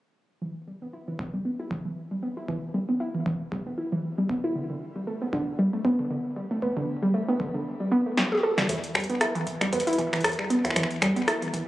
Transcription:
0.42 synth arpeggio sound E3
0.67 synth arpeggio sound G3
0.82 synth arpeggio sound B3
0.93 synth arpeggio sound E4
1.08 synth arpeggio sound E3
1.19 kick
1.34 synth arpeggio sound G3
1.45 synth arpeggio sound B3
1.60 synth arpeggio sound E4
1.71 synth arpeggio sound E3, kick
1.85 synth arpeggio sound E3
2.11 synth arpeggio sound G3
2.23 synth arpeggio sound B3
2.37 synth arpeggio sound E4
2.48 synth arpeggio sound E3, kick
2.74 synth arpeggio sound G3
2.89 synth arpeggio sound B3
3.00 synth arpeggio sound E4
3.15 synth arpeggio sound E3
3.26 synth arpeggio sound E3, kick
3.52 synth arpeggio sound G3, kick
3.66 synth arpeggio sound B3
3.78 synth arpeggio sound E4
3.92 synth arpeggio sound E3
4.18 synth arpeggio sound G3
4.30 synth arpeggio sound B3, kick
4.44 synth arpeggio sound E4
4.55 synth arpeggio sound D3
4.70 synth arpeggio sound D3
4.96 synth arpeggio sound G3
5.07 synth arpeggio sound A3
5.22 synth arpeggio sound B3
5.33 synth arpeggio sound D3, kick
5.59 synth arpeggio sound G3
5.73 synth arpeggio sound A3
5.85 synth arpeggio sound B3, kick
5.99 synth arpeggio sound D3
6.11 synth arpeggio sound D3
6.36 synth arpeggio sound G3
6.51 synth arpeggio sound A3
6.62 synth arpeggio sound B3, kick
6.77 synth arpeggio sound D3
7.03 synth arpeggio sound G3
7.14 synth arpeggio sound A3
7.29 synth arpeggio sound B3
7.40 synth arpeggio sound D3, kick
7.54 synth arpeggio sound D3
7.80 synth arpeggio sound G3
7.92 synth arpeggio sound B3
8.06 synth arpeggio sound A3
8.17 synth arpeggio sound G4, snare
8.32 high tom
8.35 high tom
8.38 high tom
8.40 synth arpeggio sound A4, high tom
8.43 high tom
8.47 high tom
8.51 high tom
8.54 synth arpeggio sound G3, snare, high tom
8.69 fm bass E2, synth arpeggio sound E3, closed hi-hat
8.84 closed hi-hat
8.95 fm bass E2, synth arpeggio sound G3, finger snap, closed hi-hat
9.00 closed hi-hat
9.04 closed hi-hat
9.10 synth arpeggio sound B3, closed hi-hat
9.21 synth arpeggio sound E4, cross-stick, closed hi-hat
9.35 synth arpeggio sound E3, closed hi-hat
9.47 kick, closed hi-hat
9.61 fm bass B1, synth arpeggio sound G3, finger snap, closed hi-hat
9.73 fm bass E2, synth arpeggio sound B3, closed hi-hat
9.80 closed hi-hat
9.87 synth arpeggio sound E4, closed hi-hat
9.93 closed hi-hat
9.98 synth arpeggio sound E3, kick, closed hi-hat
10.13 synth arpeggio sound E3, finger snap, closed hi-hat
10.16 closed hi-hat
10.21 fm bass E2, cross-stick, closed hi-hat
10.24 closed hi-hat
10.29 closed hi-hat
10.32 closed hi-hat
10.39 synth arpeggio sound G3, finger snap
10.50 synth arpeggio sound B3, closed hi-hat
10.65 fm bass E2, synth arpeggio sound E4, finger snap, closed hi-hat
10.70 finger snap
10.76 fm bass E2, synth arpeggio sound E3, finger snap, kick, closed hi-hat
10.83 finger snap
10.91 closed hi-hat
11.02 fm bass E2, synth arpeggio sound G3, finger snap, closed hi-hat
11.16 synth arpeggio sound B3, closed hi-hat
11.28 synth arpeggio sound E4, cross-stick, closed hi-hat
11.42 synth arpeggio sound E3, closed hi-hat
11.54 synth arpeggio sound E3, kick, closed hi-hat

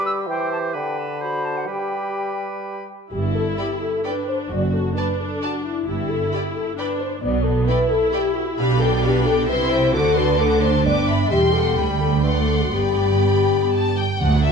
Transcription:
Already playing: bassoon G3, clarinet G4, oboe B4
0.06 flute E6
0.27 bassoon E3, oboe C5, flute G5
0.52 flute A5
0.74 bassoon D3, oboe B4, flute G5
0.98 flute A5
1.21 clarinet F#4, oboe C5, flute B5
1.45 flute A5
1.57 flute F#5
1.67 bassoon G3, clarinet G4, oboe B4, flute G5
3.12 double bass section G1, cello section G2, viola section E4, french horn section G4
3.35 french horn section A4
3.58 french horn section G4, violin section D5 G5 B5
3.80 french horn section A4
4.05 viola section D4, french horn section B4, violin section D5 G5 B5
4.28 french horn section C5
4.51 double bass section F#1, cello section F#2, viola section F#4, french horn section D5
4.74 french horn section A4
4.96 viola section D4, french horn section B4, violin section D5 A5
5.20 french horn section A4
5.42 french horn section F#4, violin section D5 A5
5.65 french horn section E4
5.87 double bass section G1, cello section G2, viola section E4, french horn section G4
6.09 french horn section A4
6.33 french horn section G4, violin section D5 G5 B5
6.55 french horn section A4
6.77 viola section D4, french horn section B4, violin section D5 G5 B5
7.00 french horn section C5
7.22 double bass section B1, cello section B2, viola section B3, french horn section D5
7.44 french horn section A4
7.67 viola section E4, french horn section B4, violin section D5 G5 B5
7.89 french horn section A4
8.12 french horn section G4, violin section D5 G5 B5
8.35 french horn section F#4
8.58 double bass section B1, cello section B2, viola section D4, french horn section G4, violin section B4 F5 B5
8.80 french horn section A4, violin section D5 G5
9.03 french horn section G4, violin section B4 F5 B5
9.25 french horn section A4, violin section D5 G5
9.46 double bass section C2, cello section C3, viola section E4, french horn section B4, violin section C5 E5 C6
9.69 french horn section C5, violin section C5 E5 G5
9.93 double bass section D2, cello section D3, viola section F#4, french horn section A4, violin section C5 F#5 D6
10.16 french horn section B4, violin section D5 A5 C6
10.38 viola section D4, french horn section A4, violin section C5 F#5 D6
10.62 french horn section C5, violin section D5 A5 C6
10.84 double bass section G1, cello section G2, violin section B4 G5 D6, french horn section D5
11.07 violin section D5 B5, french horn section E5
11.30 double bass section E1, cello section E2, viola section G3, french horn section G4, violin section E5 G5 C6
11.53 french horn section A4, violin section F#5
11.77 double bass section D2, cello section D2, french horn section G4, violin section G5 B5
12.00 french horn section A4
12.23 viola section A3, french horn section B4, violin section D5 F#5 C6
12.48 french horn section A4
12.61 french horn section F#4
12.73 double bass section G1, cello section G2, viola section B3, french horn section G4, violin section D5 G5 B5
13.72 violin section A5
13.98 violin section G5
14.21 double bass section D2, cello section D2, timpani D3, viola section A3 F#4, violin section A3 D5 F#5
14.34 violin section D4
14.44 violin section F#4 E5

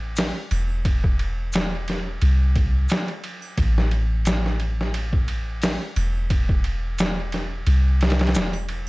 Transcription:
Already playing: 808-style bass A1
0.16 snare, open hi-hat, maracas
0.51 808-style bass E1, ride, triangle
0.85 kick, ride
1.04 kick
1.19 ride
1.53 snare, ride, maracas
1.88 snare, ride
2.22 808-style bass C2, ride
2.56 kick, ride
2.89 snare, ride, maracas
3.08 ride
3.24 ride
3.42 triangle
3.58 808-style bass A1, kick, ride
3.78 snare
3.91 ride
4.25 snare, ride, maracas
4.46 snare
4.60 ride
4.81 snare
4.94 ride
5.13 kick
5.28 ride
5.62 snare, open hi-hat, maracas
5.96 808-style bass E1, ride, triangle
6.30 kick, ride
6.49 kick
6.64 ride
6.98 snare, ride, maracas
7.32 snare, ride
7.67 808-style bass C2, ride
8.01 snare, ride
8.10 snare, ride
8.19 snare, ride
8.27 snare, ride
8.35 808-style bass E1, snare, ride, maracas
8.53 ride, triangle
8.69 ride

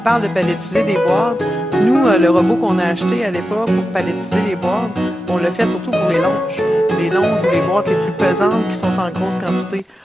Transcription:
0.09 steel-string acoustic guitar E3 G#3 B3 E4 G#4
0.42 steel-string acoustic guitar E3 G#3 B3 E4 G#4
0.74 steel-string acoustic guitar C#3 E3 D#4 G#4, hollow-body jazz guitar C#5
0.96 hollow-body jazz guitar B4
1.08 steel-string acoustic guitar C#3 E3 D#4 G#4
1.39 steel-string acoustic guitar C#3 E3 D#4 G#4, hollow-body jazz guitar G#4
1.72 steel-string acoustic guitar C#3 E3 D#4 G#4, hollow-body jazz guitar F#4
1.95 hollow-body jazz guitar E4
2.04 steel-string acoustic guitar B2 F#3 B3 C#4 F#4
2.37 steel-string acoustic guitar B2 F#3 B3 C#4 F#4
2.69 steel-string acoustic guitar B2 F#3 B3 C#4 F#4
3.00 steel-string acoustic guitar B2 F#3 B3 C#4 F#4
3.34 steel-string acoustic guitar A#2 F#3 A#3 C#4 F#4 A#4
3.66 steel-string acoustic guitar A#2 F#3 A#3 C#4 F#4 A#4
3.99 steel-string acoustic guitar A#2 F#3 A#3 C#4 F#4 A#4
4.31 steel-string acoustic guitar A#2 F#3 A#3 C#4 F#4 A#4
4.62 steel-string acoustic guitar B2 F#3 B3 D#4 F#4
4.96 steel-string acoustic guitar B2 F#3 B3 D#4 F#4
5.27 steel-string acoustic guitar B2 F#3 B3 D#4 F#4
5.60 steel-string acoustic guitar B2 F#3 B3 D#4 F#4
5.92 steel-string acoustic guitar F#2 C#3 E3 A3 C#4 F#4, hollow-body jazz guitar D#5
6.14 hollow-body jazz guitar C#5
6.24 steel-string acoustic guitar F#2 C#3 E3 A3 C#4 F#4
6.57 steel-string acoustic guitar F#2 C#3 E3 A3 C#4 F#4, hollow-body jazz guitar A4
6.89 steel-string acoustic guitar F#2 C#3 E3 A3 C#4 F#4, hollow-body jazz guitar G#4
7.11 hollow-body jazz guitar F#4
7.21 steel-string acoustic guitar A2 C#3 E3 A3 C#4 F#4, hollow-body jazz guitar D#5
7.44 hollow-body jazz guitar C#5
7.53 steel-string acoustic guitar A2 C#3 E3 A3 C#4 F#4
7.85 steel-string acoustic guitar A2 C#3 E3 A3 C#4 F#4, hollow-body jazz guitar A4
8.19 steel-string acoustic guitar A2 C#3 E3 A3 C#4 F#4, hollow-body jazz guitar G#4
8.41 hollow-body jazz guitar F#4
8.51 steel-string acoustic guitar B2 F#3 B3 D#4 F#4
8.83 steel-string acoustic guitar B2 F#3 B3 D#4 F#4
9.15 steel-string acoustic guitar B2 F#3 B3 D#4 F#4
9.46 steel-string acoustic guitar B2 F#3 B3 D#4 F#4

